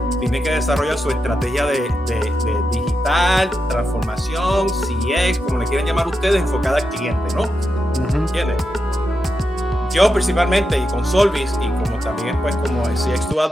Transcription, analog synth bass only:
0.00 0.19 A1 medium
0.26 1.66 B1 loud
1.89 2.80 D2 medium
2.87 3.46 B1 loud
3.52 4.85 A1 medium
4.83 5.07 D2 medium
5.16 5.40 B1 medium
5.48 6.88 B1 loud
7.11 8.02 D2 medium
8.09 8.67 B1 loud
8.74 10.63 B1 medium
10.70 12.10 B1 loud
12.33 13.24 D2 medium
13.31 13.34 B1 loud

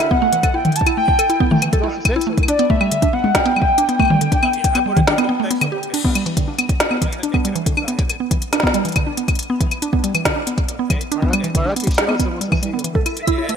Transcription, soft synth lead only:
0.00 0.11 E5 loud
0.11 0.56 F#5 loud
0.54 0.77 G5 loud
0.76 0.97 A5 loud
0.98 1.58 G5 loud
2.49 2.69 D5 loud
2.70 3.15 E5 loud
3.13 3.36 F#5 loud
3.35 5.51 G5 loud

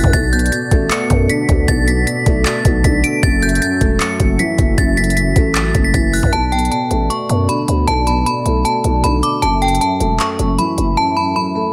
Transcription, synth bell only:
0.00 0.12 F#6 medium
0.13 0.32 A6 loud
0.33 0.51 G6 medium
0.52 0.88 A6 medium
0.91 1.27 C#7 medium
1.30 1.66 B6 medium
1.68 1.87 A6 loud
1.88 2.06 B6 medium
2.07 2.43 B6 medium
2.46 2.82 A6 medium
2.84 3.03 B6 medium
3.04 3.22 D7 medium
3.23 3.41 A6 loud
3.43 3.61 G6 medium
3.62 3.98 A6 medium
4.01 4.37 C#7 medium
4.39 4.76 B6 medium
4.78 4.96 A6 loud
4.97 5.16 B6 medium
5.17 5.53 B6 medium
5.55 5.83 A6 medium
5.84 5.94 B6 medium
5.94 6.12 A6 medium
6.14 6.32 F#6 medium
6.33 6.51 A5 loud
6.52 6.70 G5 medium
6.71 7.08 A5 medium
7.10 7.46 C#6 medium
7.49 7.85 B5 medium
7.88 8.06 A5 loud
8.07 8.25 B5 medium
8.26 8.63 B5 medium
8.65 9.01 A5 medium
9.04 9.22 B5 medium
9.23 9.41 D6 medium
9.42 9.61 A5 loud
9.62 9.80 G5 medium
9.81 10.17 A5 medium
10.20 10.56 C#6 medium
10.59 10.95 B5 medium
10.97 11.16 A5 loud
11.17 11.35 B5 medium
11.36 11.72 B5 medium

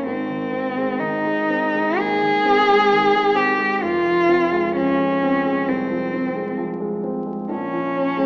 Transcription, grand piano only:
0.07 1.94 G#1 soft
0.29 0.67 D#3 soft
0.53 0.90 C4 soft
0.77 1.14 G#3 soft
1.00 1.39 D#3 soft
1.25 1.64 G#3 soft
1.50 1.89 C4 soft
1.75 2.13 G#3 soft
1.99 2.36 D#2 soft
2.22 2.59 D#3 soft
2.45 2.82 C4 soft
2.69 3.05 G#3 soft
2.91 3.27 D#3 soft
3.14 3.50 G#3 soft
3.35 3.72 C4 soft
3.58 3.82 G#3 soft
3.82 5.63 F1 soft
4.06 4.43 F3 soft
4.28 4.66 C4 soft
4.52 4.89 G#3 soft
4.75 5.12 F3 soft
4.98 5.35 G#3 soft
5.23 5.59 C4 soft
5.45 5.81 G#3 soft
5.68 6.04 C2 soft
5.91 6.26 F3 soft
6.14 6.49 C4 soft
6.35 6.72 G#3 soft
6.57 6.95 F3 soft
6.80 7.18 G#3 soft
7.04 7.41 C4 soft
7.26 7.50 G#3 soft
7.49 8.26 A#1 soft
7.73 8.10 F3 soft
7.96 8.26 C#4 soft
8.17 8.26 G#3 soft

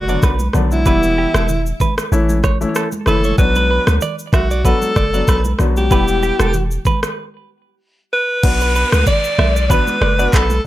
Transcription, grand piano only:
0.08 0.31 D3 medium
0.08 0.31 F#3 medium
0.08 0.31 B3 medium
0.08 0.31 D4 medium
0.54 0.78 D3 medium
0.54 0.79 F#3 medium
0.54 0.79 B3 medium
0.54 0.79 D4 medium
0.85 1.44 E3 medium
0.85 1.44 G3 medium
0.85 1.44 B3 medium
0.85 1.45 E4 loud
2.12 2.36 E3 medium
2.12 2.36 A3 medium
2.12 2.37 C#4 medium
2.12 2.37 E4 loud
2.61 2.84 E3 medium
2.61 2.84 A3 medium
2.61 2.84 C#4 medium
2.61 2.84 E4 medium
3.06 3.31 E3 medium
3.06 3.31 A3 medium
3.06 3.31 C#4 medium
3.06 3.31 E4 medium
3.38 3.97 F#3 medium
3.38 3.97 B3 medium
3.38 3.97 D4 medium
3.38 3.97 F#4 loud
4.64 4.89 F#3 medium
4.64 4.89 B3 medium
4.64 4.89 D4 medium
4.64 4.89 F#4 loud
5.13 5.36 F#3 medium
5.13 5.36 B3 medium
5.13 5.37 D4 medium
5.13 5.37 F#4 medium
5.59 5.84 F#3 medium
5.59 5.84 B3 medium
5.59 5.84 D4 medium
5.59 5.84 F#4 medium
5.91 6.49 G3 loud
5.91 6.50 B3 medium
5.91 6.50 E4 medium
5.91 6.50 G4 loud
8.43 9.02 B3 medium
8.43 9.02 D4 medium
8.43 9.02 F#4 medium
8.43 9.02 B4 loud
9.70 9.94 B3 medium
9.70 9.94 D4 medium
9.70 9.94 F#4 medium
9.70 9.95 B4 loud
10.19 10.42 B3 medium
10.19 10.42 D4 medium
10.19 10.42 F#4 medium
10.19 10.42 B4 medium

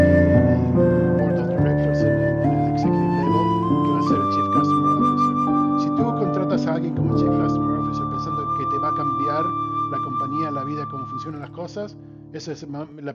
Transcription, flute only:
0.00 0.53 D5 medium
0.76 1.20 C5 medium
1.18 1.31 D5 medium
1.30 1.40 C5 medium
1.39 1.50 B4 soft
1.48 1.59 C5 soft
1.57 2.46 D5 medium
2.44 2.85 F5 medium
2.83 3.24 A5 medium
3.23 3.64 B5 medium
3.62 4.08 C6 medium
4.06 6.50 D6 medium
7.09 11.27 D6 medium

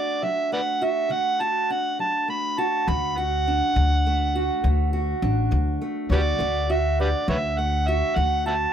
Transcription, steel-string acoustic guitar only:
0.00 0.52 A3 medium
0.00 1.70 D4 medium
0.00 0.81 F#4 medium
0.23 0.76 F#3 medium
0.52 1.10 A3 medium
0.82 1.40 F#4 medium
1.09 1.63 D3 medium
1.09 2.28 A3 medium
1.40 2.58 F#4 medium
1.70 3.47 D4 medium
1.99 2.52 F#3 medium
2.28 2.88 A3 medium
2.58 3.17 F#4 medium
2.88 3.41 D3 medium
2.88 4.06 A3 medium
3.18 4.35 F#4 medium
3.48 5.21 D4 medium
3.76 4.29 F#3 medium
4.07 4.65 A3 medium
4.35 4.92 F#4 medium
4.64 5.17 D3 medium
4.64 5.81 A3 soft
4.93 6.11 F#4 medium
5.22 6.37 D4 medium
5.51 6.05 F#3 medium
5.82 6.40 A3 medium
6.12 6.68 F#4 medium
6.40 6.93 D3 medium
6.40 7.58 A3 medium
6.70 7.87 F#4 medium
7.00 8.73 D4 medium
7.28 7.81 F#3 medium
7.58 8.17 A3 medium
7.88 8.45 F#4 medium
8.16 8.69 D3 medium
8.16 8.73 A3 medium
8.46 8.73 F#4 medium

